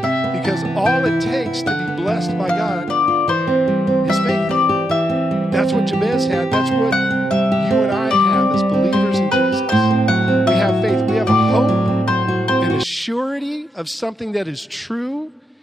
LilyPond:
<<
  \new Staff \with { instrumentName = "Mandolin" } { \time 4/4 \key c \lydian \tempo 4 = 74 e''8 a''8 g''4 fis''4 f''8 d''8 | c''4 e''8 d''8 e''4 r4 | c''8 fis''8 e''4 d''4 c''8 b'8 | c''8 fis''8 e''4 d''4 c''8 c''8 | }
  \new Staff \with { instrumentName = "Nylon-string guitar" } { \time 4/4 \key c \lydian c16 b16 e16 b16 e16 e'16 b16 e'16 d16 b16 f16 b16 f16 f'16 b16 f'16 | e16 c'16 g16 c'16 g16 g'16 c'16 g'16 e16 c'16 g16 c'16 g16 g'16 c'16 g'16 | c16 c'16 g16 c'16 g16 g'16 c'16 g'16 g16 c'16 g16 c'16 g16 g'16 c'16 g'16 | a,16 c'16 fis16 c'16 fis16 fis'16 c'16 fis'16 a,16 c'16 fis16 c'16 fis16 fis'16 c'16 fis'16 | }
>>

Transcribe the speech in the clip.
Because all it takes to be blessed by God is faith. That's what Jabez had. That's what you and I have as believers in Jesus. We have faith. We have a hope and a surety of something that is true